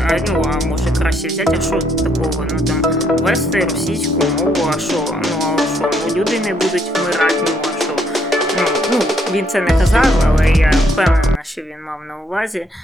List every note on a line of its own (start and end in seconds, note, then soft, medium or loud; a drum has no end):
0.00 9.65 D4 medium
0.00 4.17 E4 medium
0.00 4.17 G4 medium
0.09 0.59 E1 loud
0.09 0.17 E4 medium
0.09 0.17 B4 medium
0.09 0.17 E5 loud
0.09 closed hi-hat medium
0.18 cabasa soft
0.26 cross-stick soft
0.26 closed hi-hat medium
0.26 cabasa medium
0.35 1.44 E4 medium
0.35 1.44 B4 medium
0.35 1.44 E5 medium
0.44 closed hi-hat medium
0.52 cabasa soft
0.61 1.11 B1 loud
0.61 closed hi-hat loud
0.61 cabasa medium
0.78 closed hi-hat medium
0.86 cross-stick soft
0.86 cabasa soft
0.95 closed hi-hat medium
0.95 cabasa medium
1.12 closed hi-hat medium
1.21 cabasa soft
1.29 open hi-hat medium
1.29 cabasa medium
1.46 1.97 E1 loud
1.46 1.54 E4 medium
1.46 1.54 B4 medium
1.46 1.54 E5 loud
1.46 closed hi-hat medium
1.55 cabasa soft
1.64 closed hi-hat medium
1.64 cabasa medium
1.72 2.82 E4 medium
1.72 2.82 B4 medium
1.72 2.82 E5 medium
1.81 closed hi-hat medium
1.89 cabasa soft
1.98 2.48 B1 loud
1.98 closed hi-hat medium
1.98 cabasa medium
2.15 closed hi-hat medium
2.24 cross-stick soft
2.24 cabasa soft
2.32 closed hi-hat medium
2.32 cabasa medium
2.49 2.82 B1 medium
2.49 closed hi-hat medium
2.58 cabasa soft
2.67 open hi-hat medium
2.67 cabasa medium
2.84 3.34 E1 loud
2.84 2.91 E4 medium
2.84 2.91 B4 medium
2.84 2.91 E5 loud
2.84 closed hi-hat medium
2.92 cabasa soft
3.01 cross-stick soft
3.01 closed hi-hat medium
3.01 cabasa medium
3.09 4.19 E4 medium
3.09 4.19 B4 medium
3.09 4.19 E5 loud
3.18 closed hi-hat medium
3.27 cabasa soft
3.35 3.51 F1 loud
3.35 closed hi-hat medium
3.35 cabasa medium
3.52 3.85 B1 loud
3.52 closed hi-hat medium
3.61 cross-stick soft
3.61 cabasa soft
3.69 closed hi-hat medium
3.69 cabasa medium
3.86 4.19 E2 loud
3.86 closed hi-hat medium
3.95 cabasa soft
4.04 open hi-hat medium
4.04 cabasa medium
4.21 4.71 D2 loud
4.21 4.28 D4 medium
4.21 4.28 A4 medium
4.21 9.65 A4 medium
4.21 4.28 D5 loud
4.21 6.92 E5 medium
4.21 9.65 F5 medium
4.21 snare soft
4.21 closed hi-hat medium
4.29 cabasa soft
4.38 closed hi-hat medium
4.38 cabasa medium
4.46 5.56 D4 medium
4.46 5.56 A4 medium
4.46 5.56 D5 medium
4.55 snare medium
4.55 closed hi-hat medium
4.64 cabasa soft
4.72 5.22 A1 loud
4.72 closed hi-hat medium
4.72 cabasa medium
4.89 snare medium
4.89 closed hi-hat medium
4.98 cabasa soft
5.07 closed hi-hat medium
5.07 cabasa medium
5.24 5.57 A1 medium
5.24 snare medium
5.24 closed hi-hat medium
5.32 cabasa soft
5.41 open hi-hat medium
5.41 cabasa medium
5.58 6.08 D2 loud
5.58 5.66 D4 medium
5.58 5.66 A4 medium
5.58 5.66 D5 loud
5.58 snare medium
5.58 closed hi-hat medium
5.67 cabasa soft
5.75 closed hi-hat medium
5.75 cabasa medium
5.84 6.93 D4 medium
5.84 6.93 A4 medium
5.84 6.93 D5 loud
5.92 snare medium
5.92 closed hi-hat medium
6.01 cabasa soft
6.09 6.59 A1 loud
6.09 closed hi-hat medium
6.09 cabasa medium
6.27 snare medium
6.27 closed hi-hat medium
6.35 cabasa soft
6.44 closed hi-hat medium
6.44 cabasa medium
6.61 snare medium
6.61 closed hi-hat medium
6.69 cabasa soft
6.78 open hi-hat medium
6.78 cabasa medium
6.95 7.45 D2 loud
6.95 7.03 D4 medium
6.95 7.03 A4 medium
6.95 9.67 D5 medium
6.95 7.03 D5 medium
6.95 snare medium
6.95 closed hi-hat medium
7.04 cabasa soft
7.12 snare medium
7.12 closed hi-hat medium
7.12 cabasa medium
7.21 8.30 D4 medium
7.21 8.30 A4 medium
7.21 8.30 D5 loud
7.29 snare medium
7.29 closed hi-hat medium
7.38 cabasa soft
7.46 7.97 A1 loud
7.46 snare medium
7.46 closed hi-hat loud
7.46 cabasa medium
7.64 snare medium
7.64 closed hi-hat medium
7.72 cabasa soft
7.81 snare medium
7.81 closed hi-hat loud
7.81 cabasa medium
7.98 8.31 A1 loud
7.98 snare medium
7.98 closed hi-hat medium
8.06 cabasa soft
8.15 snare medium
8.15 open hi-hat medium
8.15 cabasa medium
8.32 8.82 D2 loud
8.32 8.40 D4 medium
8.32 8.40 A4 medium
8.32 8.40 D5 medium
8.32 snare medium
8.32 closed hi-hat medium
8.41 snare medium
8.41 cabasa soft
8.49 snare medium
8.49 closed hi-hat loud
8.49 cabasa medium
8.58 9.35 D4 medium
8.58 9.35 A4 medium
8.58 9.35 D5 loud
8.58 snare medium
8.66 snare loud
8.66 closed hi-hat medium
8.75 snare medium
8.75 cabasa soft
8.84 snare loud
8.84 closed hi-hat loud
8.84 cabasa medium
8.92 snare medium
9.01 snare loud
9.01 closed hi-hat medium
9.09 snare medium
9.09 cabasa soft
9.18 snare loud
9.18 closed hi-hat medium
9.18 cabasa medium
9.26 snare medium
9.69 10.02 E1 loud
9.69 11.35 E4 medium
9.69 9.77 E4 medium
9.69 11.35 G4 medium
9.69 9.77 B4 medium
9.69 11.35 D5 medium
9.69 9.77 E5 loud
9.69 kick loud
9.69 closed hi-hat medium
9.69 crash loud
9.78 cabasa soft
9.86 kick medium
9.86 closed hi-hat loud
9.86 cabasa medium
9.95 11.04 E4 medium
9.95 11.04 B4 medium
9.95 11.04 E5 loud
10.04 10.37 E1 loud
10.04 snare loud
10.04 closed hi-hat medium
10.12 cabasa soft
10.21 closed hi-hat loud
10.21 cabasa medium
10.38 10.88 F1 loud
10.38 closed hi-hat medium
10.46 cross-stick soft
10.46 cabasa soft
10.55 kick loud
10.55 closed hi-hat loud
10.55 cabasa medium
10.64 cross-stick medium
10.72 snare loud
10.72 closed hi-hat medium
10.81 cabasa soft
10.89 open hi-hat medium
10.89 cabasa medium
11.06 11.14 E4 medium
11.06 11.14 B4 medium
11.06 11.14 E5 loud
11.06 kick loud
11.06 closed hi-hat medium
11.15 cabasa soft
11.24 11.35 E1 loud
11.24 closed hi-hat medium
11.24 cabasa medium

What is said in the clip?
А ну а може краще взяти, а що такого? Ну там вести російську мову, а що? Ну а що? Ну люди не будуть вмирати, ну а що? Ну, він це не казав, але я впевнена, що він мав на увазі.